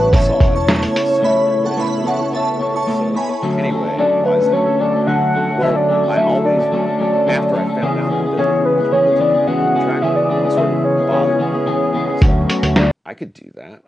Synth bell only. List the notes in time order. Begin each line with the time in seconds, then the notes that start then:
0.14 E5 A5
0.56 A5 C#6
0.68 A5 C#6
1.24 E5 B5
1.65 F#5 A5
1.80 E5 B5
2.07 F#5 A5
2.35 E5 A5
2.76 A5 C#6
3.16 G#5 B5